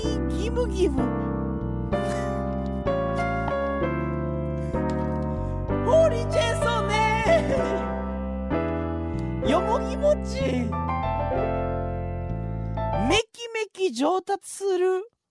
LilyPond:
<<
  \new Staff \with { instrumentName = "Grand piano" } { \time 6/8 \key c \major \tempo 4. = 64 << { b'4 r2 | d''4. cis''8 eis''8 cis''8 | c''2~ c''8 r8 | r4 e''8 d''8 a''8 r8 |
r2. | r2 <a'' d'''>16 <g'' c'''>16 <e'' a''>16 <d'' g''>16~ | <d'' g''>16 r2 <e'' a''>16 <d'' g''>16 <g'' c'''>16 | } \\ { r2. | r2. | r2. | r2. |
<c' g' b' e''>4. <d' gis' b' e''>4. | <c' g' a' e''>2. | <c' f' g' a' e''>2. | } >> }
  \new Staff \with { instrumentName = "Grand piano" } { \time 6/8 \key c \major <e b d'>4. <e a bes d'>4. | <g aes f'>8 r4 <g cis' eis'>4. | <f c' e'>4. <fis c' ees'>4. | <g b d'>2~ <g b d'>8 <g b d'>8 |
c4. e4. | c4. r4. | r2. | }
  \new Staff \with { instrumentName = "Fingered electric bass" } { \clef bass \time 6/8 \key c \major c,4. c,4 b,,8 | c,4. a,,4 cis,8 | d,4. d,4 fis,,8 | g,,4. b,,4 b,,8 |
c,4. e,4 b,,8 | c,4. e,4 e,,8 | f,,4. a,,4 fis,,8 | }
>>